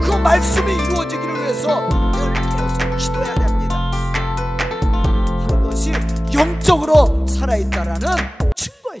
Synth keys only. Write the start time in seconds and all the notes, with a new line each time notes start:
Already playing: A3 C4 A4 E5
1.67 A3 A4 C5 E5
1.88 F3 F4
1.92 C4 A4
5.03 F3 F4 A4 C5
5.46 A3 A4
5.50 C5 E5